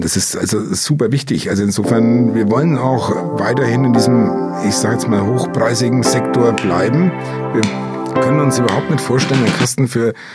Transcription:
1.84 supersaw synth F3 C4 D4 A4, grand piano C4 D4 F4 A4
3.95 grand piano C4 D4 F4 G4, supersaw synth G4
6.05 supersaw synth C3 G3 E4 A4, grand piano C4 E4 G4 A4
6.58 finger snap
7.63 finger snap
8.15 grand piano C4 E4 G4 C5, supersaw synth G4
8.69 finger snap
9.21 snare
9.34 snare
9.48 snare
9.61 snare

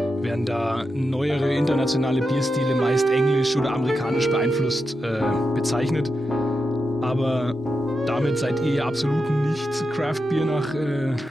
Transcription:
Already playing: tine electric piano G2 B3 D4 F4 G#4
1.30 tine electric piano G#4 F5
1.42 tine electric piano F4 D5
1.57 tine electric piano D4 B4
1.68 tine electric piano C4 D#4 G4 A#4
2.21 alto saxophone B4
2.26 alto saxophone C5
2.80 alto saxophone G4
3.58 tine electric piano D3 B3 E4 F#4 A4
3.89 alto saxophone A4
4.03 alto saxophone A#4
4.12 tine electric piano C#3 A#3 D#4 F4 G#4
5.20 tine electric piano A#2 C4 C#4 D#4 F4 G#4
6.29 tine electric piano A#2 C4 C#4 D#4 F4 G#4
7.65 tine electric piano A#2 C4 C#4 D#4 F4 G#4
7.87 alto saxophone C5
7.95 alto saxophone C#5
8.22 alto saxophone A#4
8.46 tine electric piano A#2 C4 C#4 F4 G#4, alto saxophone A#4
9.04 alto saxophone G#4
9.57 alto saxophone G#4
10.12 alto saxophone G4
10.35 tine electric piano D#3 A#3 C#4 F4 G4
10.65 alto saxophone D#4

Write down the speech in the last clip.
werden da neuere internationale Bierstile meist englisch oder amerikanisch beeinflusst äh, bezeichnet. Aber damit seid ihr ja absolut nicht Craft Beer nach, äh,